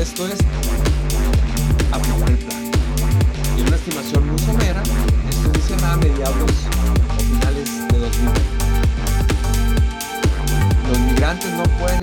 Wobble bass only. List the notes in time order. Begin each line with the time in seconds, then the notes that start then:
0.40 G1
0.77 G1
1.10 G1
1.47 F1
1.57 G1
1.94 G1
2.74 G1
3.11 G2
3.21 G1
3.35 G1
4.15 G1
4.52 G1
4.85 G1
5.22 F1
5.32 G1
5.69 G1
6.02 A1
6.49 G1
6.72 A#1
6.96 G1
8.97 F1
10.24 G1
10.71 G1